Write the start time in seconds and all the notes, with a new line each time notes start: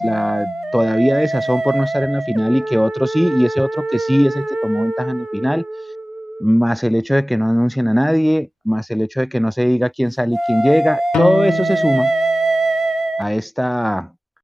Already playing: F3 A#3 F5
0.63 D#5
0.75 E5
2.36 A4
3.84 A#4
4.14 A4
4.65 A#4
4.96 A4
10.33 F5
11.14 E3 E5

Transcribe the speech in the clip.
la todavía desazón por no estar en la final y que otro sí, y ese otro que sí es el que tomó ventaja en la final, más el hecho de que no anuncien a nadie, más el hecho de que no se diga quién sale y quién llega, todo eso se suma a esta,